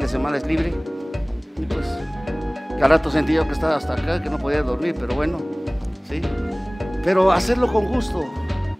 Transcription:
0.00 analog synth bass B1, clean electric guitar B3, analog synth lead D#5, kick, closed hi-hat, cowbell
0.15 tine electric piano C#4 D#4 F#4 A#4, closed hi-hat
0.29 muted clean electric guitar stroke, closed hi-hat, cowbell
0.43 analog synth bass B1, clean electric guitar C#4, closed hi-hat
0.57 analog synth bass C#2, clean electric guitar D#4, kick, snare, clap, closed hi-hat, cowbell
0.71 tine electric piano C#4 D#4 F#4 A#4, closed hi-hat
0.85 tine electric piano C#4 D#4 F#4 A#4, muted clean electric guitar stroke, closed hi-hat
1.00 clean electric guitar C#4, closed hi-hat
1.14 analog synth bass A#1, clean electric guitar A#3, kick, closed hi-hat, cowbell
1.28 analog synth bass A#1, muted clean electric guitar stroke, closed hi-hat
1.42 closed hi-hat
1.57 analog synth bass C#2, clean electric guitar C#4, closed hi-hat
1.70 analog synth bass D#2, clean electric guitar A#3, tine electric piano C#4 F4 G#4 A#4, analog synth lead F5, kick, snare, clap, closed hi-hat, cowbell
1.85 closed hi-hat
1.99 analog synth bass F#1, analog synth lead G#5, muted clean electric guitar stroke, open hi-hat
2.13 clean electric guitar G#3, closed hi-hat
2.27 analog synth bass G#1, clean electric guitar G#3, tine electric piano B3 D#4 F#4 A#4, kick, closed hi-hat, cowbell
2.41 closed hi-hat
2.56 muted clean electric guitar stroke, closed hi-hat, cowbell
2.70 analog synth bass G#1, tine electric piano B3 D#4 F#4 B4, clean electric guitar B3, closed hi-hat
2.84 analog synth bass B1, clean electric guitar D#4, kick, snare, clap, closed hi-hat, cowbell
2.98 closed hi-hat
3.12 analog synth bass C#2, tine electric piano B3 D#4 F#4 G#4, analog synth lead G#5, muted clean electric guitar stroke, closed hi-hat
3.26 clean electric guitar C#4, closed hi-hat
3.41 clean electric guitar B3, analog synth lead G#5, kick, closed hi-hat, cowbell
3.55 analog synth bass C#2, closed hi-hat
3.69 analog synth lead F#5, muted clean electric guitar stroke, closed hi-hat
3.83 analog synth bass D#2, clean electric guitar C#4, closed hi-hat
3.97 analog synth bass F#2, kick, snare, clap, closed hi-hat, cowbell
4.11 clean electric guitar D#4, closed hi-hat
4.25 analog synth bass A#1, analog synth lead F5, muted clean electric guitar stroke, open hi-hat
4.40 clean electric guitar C#4, analog synth lead D#5, closed hi-hat
4.54 analog synth bass B1, clean electric guitar B3, kick, closed hi-hat, cowbell
4.68 tine electric piano C#4 D#4 F#4 A#4, closed hi-hat
4.82 muted clean electric guitar stroke, closed hi-hat, cowbell
4.96 analog synth bass B1, clean electric guitar C#4, closed hi-hat
5.10 analog synth bass C#2, clean electric guitar D#4, kick, snare, clap, closed hi-hat, cowbell
5.24 tine electric piano C#4 D#4 F#4 C#5, closed hi-hat
5.39 tine electric piano C#4 D#4 F#4 A#4, muted clean electric guitar stroke, closed hi-hat
5.53 clean electric guitar C#4, closed hi-hat
5.67 analog synth bass A#1, clean electric guitar A#3, kick, closed hi-hat, cowbell
5.81 analog synth bass A#1, muted clean electric guitar stroke, closed hi-hat
5.95 closed hi-hat
6.10 analog synth bass C#2, clean electric guitar C#4, closed hi-hat
6.23 analog synth bass D#2, clean electric guitar A#3, tine electric piano C#4 F4 G#4 A#4, analog synth lead F5, kick, snare, clap, closed hi-hat, cowbell
6.38 closed hi-hat
6.51 analog synth bass F#1, analog synth lead G#5, muted clean electric guitar stroke, open hi-hat
6.66 clean electric guitar G#3, closed hi-hat
6.80 analog synth bass G#1, clean electric guitar G#3, tine electric piano B3 D#4 F#4 A#4, kick, closed hi-hat, cowbell
6.94 closed hi-hat
7.08 muted clean electric guitar stroke, closed hi-hat, cowbell
7.22 analog synth bass G#1, tine electric piano B3 D#4 F#4 A#4, clean electric guitar B3, closed hi-hat
7.36 analog synth bass B1, clean electric guitar D#4, kick, snare, clap, closed hi-hat, cowbell
7.51 closed hi-hat
7.65 analog synth bass C#2, tine electric piano B3 D#4 F#4 G#4, analog synth lead G#5, muted clean electric guitar stroke, closed hi-hat
7.79 clean electric guitar C#4, closed hi-hat
7.93 clean electric guitar B3, kick, closed hi-hat, cowbell
8.07 analog synth bass C#2, closed hi-hat
8.21 analog synth lead A#5, muted clean electric guitar stroke, closed hi-hat
8.36 analog synth bass D#2, clean electric guitar C#4, closed hi-hat
8.49 analog synth bass F#2, kick, snare, clap, closed hi-hat, cowbell
8.64 clean electric guitar D#4, closed hi-hat

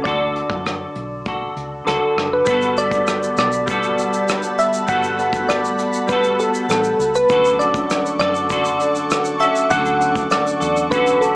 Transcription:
0.02 fingered electric bass D2, clean electric guitar D3 F#4, synth keys D5, kick, closed hi-hat
0.07 clean electric guitar A4
0.36 closed hi-hat
0.49 fingered electric bass F#2, kick
0.66 cross-stick, closed hi-hat
0.95 fingered electric bass B1, closed hi-hat
1.26 clean electric guitar F#4 A4, kick, closed hi-hat
1.56 fingered electric bass C#2, closed hi-hat
1.85 fingered electric bass C#2, clean electric guitar D3 F#4 A4, synth keys A4, cross-stick, closed hi-hat
2.16 fingered electric bass F#1, cross-stick, closed hi-hat
2.33 synth keys B4
2.45 fingered electric bass G1, clean electric guitar G3 B3 F#4, tine electric piano G3 B3 F#4 A4, ambient pad G3 F#5 A5 B5, synth keys B4, kick, closed hi-hat, shaker
2.50 clean electric guitar A4
2.61 shaker
2.76 tine electric piano G3 B3 F#4 A4, synth keys D5, closed hi-hat, shaker
2.91 tine electric piano G3 B3 F#4 A4, kick, shaker
3.07 cross-stick, closed hi-hat, shaker
3.23 shaker
3.37 fingered electric bass B1, synth keys D5, cross-stick, closed hi-hat, shaker
3.52 shaker
3.66 clean electric guitar G3 B3 F#4, kick, closed hi-hat, shaker
3.71 clean electric guitar A4
3.83 shaker
3.98 closed hi-hat, shaker
4.13 shaker
4.28 cross-stick, closed hi-hat, shaker
4.43 shaker
4.58 synth keys E5, closed hi-hat, shaker
4.73 shaker
4.87 fingered electric bass G1, clean electric guitar G3 B3 F#4, tine electric piano G3 B3 F#4 A4, synth keys F#5, kick, closed hi-hat, shaker
4.92 clean electric guitar A4
5.03 shaker
5.18 tine electric piano G3 B3 F#4 A4, closed hi-hat, shaker
5.32 tine electric piano G3 A3 F#4 A4, kick, shaker
5.40 tine electric piano B3
5.49 synth keys D5, cross-stick, closed hi-hat, shaker
5.64 shaker
5.78 fingered electric bass A1, closed hi-hat, shaker
5.93 shaker
6.07 clean electric guitar G3 B3, synth keys B4, kick, closed hi-hat, shaker
6.11 clean electric guitar F#4 A4
6.24 shaker
6.39 synth keys A4, closed hi-hat, shaker
6.54 shaker
6.69 fingered electric bass A1, synth keys A4, cross-stick, closed hi-hat, shaker
6.84 shaker
6.99 fingered electric bass C#2, closed hi-hat, shaker
7.15 synth keys B4, shaker
7.29 fingered electric bass D2, clean electric guitar D3 F#4 A4, tine electric piano F#3 C#4 D4 A4, ambient pad A4 F#5 C#6 D6, synth keys B4, kick, closed hi-hat, shaker
7.45 shaker
7.59 tine electric piano F#3 C#4 D4 F#4, synth keys D5, closed hi-hat, shaker
7.74 tine electric piano F#3 A3 D4 A4, kick, shaker
7.90 cross-stick, closed hi-hat, shaker
8.06 shaker
8.19 fingered electric bass F#2, clean electric guitar F#4 A4, synth keys D5, cross-stick, closed hi-hat, shaker
8.34 shaker
8.50 clean electric guitar D3 F#4 A4, kick, closed hi-hat, shaker
8.65 shaker
8.80 closed hi-hat, shaker
8.95 shaker
9.11 cross-stick, closed hi-hat, shaker
9.24 shaker
9.40 clean electric guitar A4, synth keys E5, closed hi-hat, shaker
9.42 clean electric guitar C#4 F#4, shaker
9.55 shaker
9.69 fingered electric bass D2, clean electric guitar D3 F#4 A4, tine electric piano F#3 C#4 D4 A4, synth keys F#5, kick, closed hi-hat, shaker
9.85 shaker
10.00 tine electric piano F#3 C#4 D4 A4, closed hi-hat, shaker
10.15 tine electric piano F#3 A3 D4 A4, kick, shaker
10.30 synth keys D5, cross-stick, closed hi-hat, shaker
10.46 shaker
10.60 fingered electric bass E2, clean electric guitar F#4 A4, closed hi-hat, shaker
10.77 shaker
10.90 clean electric guitar D3 C#4 F#4, synth keys B4, kick, closed hi-hat, shaker
10.95 clean electric guitar A4
11.07 shaker
11.21 synth keys A4, closed hi-hat, shaker

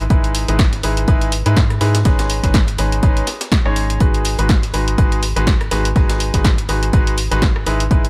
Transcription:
0.10 fm bass G#1, grand piano G#3 D#4 E4 G#4 B4, kick, closed hi-hat
0.24 closed hi-hat
0.35 closed hi-hat, open hi-hat
0.48 fm bass G#1, grand piano G#3 D#4 E4 G#4 B4, closed hi-hat
0.59 kick, snare, closed hi-hat
0.73 snare, closed hi-hat
0.83 fm bass G#1, grand piano G#3 D#4 E4 G#4 B4, closed hi-hat, open hi-hat
0.97 closed hi-hat
1.08 fm bass G#1, grand piano G#3 D#4 E4 G#4 B4, kick, closed hi-hat
1.21 closed hi-hat
1.32 closed hi-hat, open hi-hat
1.46 fm bass G#2, grand piano G#3 D#4 E4 G#4 B4, closed hi-hat
1.57 kick, snare, closed hi-hat
1.70 cross-stick, closed hi-hat
1.81 fm bass G#2, grand piano G#3 D#4 E4 G#4 B4, snare, closed hi-hat, open hi-hat
1.95 snare, closed hi-hat
2.05 fm bass G#1, grand piano G#3 C#4 D#4 G#4 B4, kick, snare, closed hi-hat
2.19 snare, closed hi-hat
2.30 closed hi-hat, open hi-hat
2.43 fm bass G#1, grand piano G#3 C#4 D#4 G#4 B4, kick, snare, closed hi-hat
2.54 kick, snare, closed hi-hat
2.68 closed hi-hat
2.78 fm bass G#1, grand piano G#3 C#4 D#4 G#4 B4, snare, closed hi-hat, open hi-hat
2.92 closed hi-hat
3.03 fm bass G#1, grand piano G#3 C#4 D#4 G#4 B4, kick, closed hi-hat
3.17 closed hi-hat
3.27 snare, closed hi-hat, open hi-hat
3.41 snare, closed hi-hat
3.52 kick, snare, closed hi-hat
3.65 fm bass G#1, grand piano G#3 C#4 D#4 G#4 C#5, cross-stick
3.76 closed hi-hat, open hi-hat
3.90 closed hi-hat
4.00 fm bass G#1, grand piano G#3 D#4 F#4 G#4 B4, kick, closed hi-hat
4.14 closed hi-hat
4.25 closed hi-hat, open hi-hat
4.39 fm bass G#1, grand piano G#3 D#4 F#4 G#4 B4, closed hi-hat
4.49 kick, snare, closed hi-hat
4.63 snare, closed hi-hat
4.74 fm bass G#1, grand piano G#3 D#4 F#4 G#4 B4, closed hi-hat, open hi-hat
4.88 closed hi-hat
4.98 fm bass G#1, grand piano G#3 D#4 F#4 G#4 B4, kick, closed hi-hat
5.12 closed hi-hat
5.23 closed hi-hat, open hi-hat
5.36 fm bass G#1, grand piano G#3 D#4 F#4 G#4 B4, closed hi-hat
5.47 kick, snare, closed hi-hat
5.61 cross-stick, closed hi-hat
5.71 fm bass G#1, grand piano G#3 D#4 F#4 G#4 B4, snare, closed hi-hat, open hi-hat
5.85 closed hi-hat
5.96 fm bass G#1, grand piano G#3 D#4 F#4 G#4 B4, kick, snare, closed hi-hat
6.10 snare, closed hi-hat
6.20 closed hi-hat, open hi-hat
6.34 fm bass G#1, grand piano G#3 D#4 F#4 G#4 B4, kick, snare, closed hi-hat
6.45 kick, snare, closed hi-hat
6.58 closed hi-hat
6.69 fm bass G#1, grand piano G#3 D#4 F#4 G#4 B4, snare, closed hi-hat, open hi-hat
6.83 closed hi-hat
6.93 grand piano G#3 D#4 F#4 G#4 B4, kick, closed hi-hat
7.07 closed hi-hat
7.18 closed hi-hat, open hi-hat
7.31 fm bass G#1, grand piano G#3 D#4 F#4 G#4 B4, snare, closed hi-hat
7.42 kick, snare, closed hi-hat
7.56 cross-stick
7.66 fm bass G#1, grand piano G#3 D#4 E4 G#4 B4, closed hi-hat, open hi-hat
7.80 closed hi-hat
7.91 grand piano G#3 D#4 E4 G#4 B4, kick, closed hi-hat
8.05 closed hi-hat

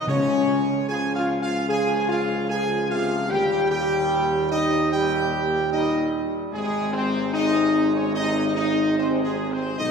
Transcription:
0.07 tuba C#2, timpani C#3, trombone section C#3 F3, french horn section C#4, trumpet section C#5
0.89 trombone section C#3 F3, french horn section G#4, trumpet section G#5
1.15 french horn section F4, trumpet section F5
1.42 french horn section F4, trumpet section F5
1.68 trombone section C#3 F3, french horn section G#4, trumpet section G#5
2.08 french horn section F4, trumpet section F5
2.49 trombone section C#3 F3, french horn section G#4, trumpet section G#5
2.90 trombone section C3, french horn section F4, trumpet section F5
3.28 tuba D#2, trombone section A#2 G3, french horn section G4, trumpet section G5
3.71 french horn section G4, trumpet section G5
4.52 french horn section D#4, trumpet section D#5
4.92 trombone section A#2 G3, french horn section G4, trumpet section G5
5.72 trombone section A#2 G3, french horn section D#4, trumpet section D#5
6.53 tuba G#1, trombone section C3 G#3, french horn section G#3, trumpet section G#4
6.93 french horn section C4, trumpet section C5
7.33 trombone section C3 G#3, french horn section D#4, trumpet section D#5
7.95 french horn section C#4, trumpet section C#5
8.15 trombone section C3 G#3, french horn section D#4, trumpet section D#5
8.56 french horn section D#4, trumpet section D#5
8.96 trombone section C3 G#3, french horn section C4, trumpet section C5
9.24 french horn section G#3, trumpet section G#4
9.52 french horn section C4, trumpet section C5
9.78 tuba B1, trombone section B2 F#3, french horn section D#4, trumpet section D#5

